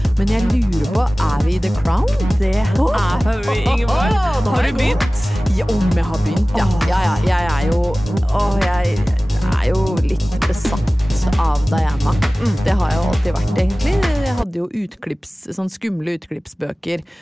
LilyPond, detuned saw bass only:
\new Staff \with { instrumentName = "Detuned saw bass" } { \clef bass \time 4/4 \key fis \dorian \tempo 4 = 133 r16 gis,,16 gis,,16 gis,,16 r16 gis,,16 gis,,16 gis,16 r16 gis,,16 gis,,16 gis,,16 r16 gis,,16 gis,16 gis,,16 | r16 gis,,16 gis,,16 gis,,16 r16 gis,,16 gis,,16 gis,16 r16 gis,,16 gis,,16 gis,,16 r16 gis,,16 gis,16 gis,,16 | r16 gis,,16 gis,,16 gis,,16 r16 gis,,16 gis,,16 gis,16 r16 gis,,16 gis,,16 gis,,16 r16 gis,,16 gis,16 gis,,16 | r16 gis,,16 gis,,16 gis,,16 r16 gis,,16 gis,,16 gis,16 r16 gis,,16 gis,,16 gis,,16 r16 gis,,16 gis,16 gis,,16 |
r16 gis,,16 gis,,16 gis,,16 r16 gis,,16 gis,,16 gis,16 r16 gis,,16 gis,,16 gis,,16 r16 gis,,16 gis,16 gis,,16 | r16 gis,,16 gis,,16 gis,,16 r16 gis,,16 gis,,16 gis,16 r16 gis,,16 gis,,16 gis,,16 r16 gis,,16 fis,,16 a,,16 | r16 gis,,16 gis,,16 gis,,16 r16 gis,,16 gis,,16 gis,16 r16 gis,,16 gis,,16 gis,,16 r16 gis,,16 gis,16 gis,,16 | r16 gis,,16 gis,,16 gis,,16 r16 gis,,16 gis,,16 gis,16 r16 gis,,16 gis,,16 gis,,16 r16 gis,,16 gis,16 gis,,16 | }